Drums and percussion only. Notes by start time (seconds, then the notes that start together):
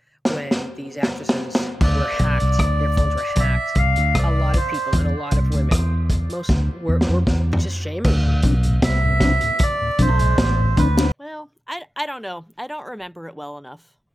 0.25 snare
0.51 snare
1.03 snare
1.29 snare
1.55 snare
1.81 kick, crash
2.19 kick, closed hi-hat
2.40 closed hi-hat
2.59 kick, cross-stick, closed hi-hat
2.97 kick, closed hi-hat
3.17 closed hi-hat
3.36 kick, closed hi-hat
3.75 kick, closed hi-hat
3.96 closed hi-hat
4.15 kick, cross-stick, closed hi-hat
4.54 kick, closed hi-hat
4.74 closed hi-hat
4.93 kick, closed hi-hat
5.31 kick, closed hi-hat
5.52 closed hi-hat
5.71 kick, cross-stick, closed hi-hat
6.10 kick, closed hi-hat
6.30 closed hi-hat
6.49 kick, snare
7.01 snare
7.27 kick, snare
7.53 floor tom
8.04 kick, crash
8.42 kick, closed hi-hat
8.63 closed hi-hat
8.82 kick, snare, closed hi-hat
9.20 kick, snare, closed hi-hat
9.41 closed hi-hat
9.59 kick, closed hi-hat
9.99 kick, closed hi-hat
10.19 closed hi-hat
10.38 kick, snare, closed hi-hat
10.77 kick, closed hi-hat
10.97 snare, closed hi-hat